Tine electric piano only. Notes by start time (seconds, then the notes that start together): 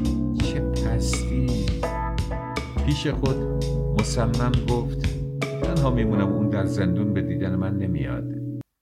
Already playing: C3 A#3 D4 E4 C5
0.38 B2 A3 C#4
0.43 E4 B4
3.23 C#3 A3 C#4
3.28 G#4 B4
5.41 G#4 E5
5.62 E4 C#5
5.98 C#4 A4
6.09 B2 A3 D4
6.14 E4 C#5